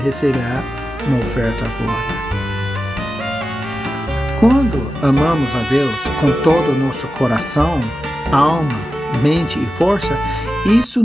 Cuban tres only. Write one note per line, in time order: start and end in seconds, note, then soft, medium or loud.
0.00 0.32 D#4 medium
0.34 0.55 G4 medium
0.55 0.98 D#5 medium
1.00 1.42 A#3 medium
1.43 1.86 D5 medium
1.87 2.09 F4 medium
2.09 2.31 D4 medium
2.31 2.74 G4 medium
2.75 3.18 F4 medium
3.19 3.40 C#5 medium
3.41 3.84 C#4 medium
3.86 4.07 E4 medium
4.08 4.50 C#5 medium
4.52 4.94 G4 medium
4.95 5.17 D5 medium
5.17 5.32 D4 loud
5.17 5.32 F#4 medium
5.17 5.32 A4 medium
6.05 6.20 D4 loud
6.05 6.20 F#4 medium
6.05 6.20 A4 medium
6.27 6.41 D4 medium
6.27 6.42 F#4 medium
6.27 6.42 A4 loud
6.50 6.64 D4 loud
6.50 6.64 F#4 loud
6.50 6.64 A4 medium
6.94 7.15 D4 medium
7.16 7.59 G4 medium
7.60 7.81 D5 medium
7.82 8.04 A#4 medium
8.04 8.47 D4 medium
8.49 8.91 F#4 medium
8.92 9.14 A4 medium
9.14 9.36 D4 medium
9.36 9.79 F#4 medium
9.81 10.02 D5 medium
10.03 10.46 A4 medium
10.47 10.69 C4 medium
10.69 10.84 D#4 medium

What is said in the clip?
receberá uma oferta agora. Quando amamos a Deus com todo o nosso coração, alma, mente e força, isso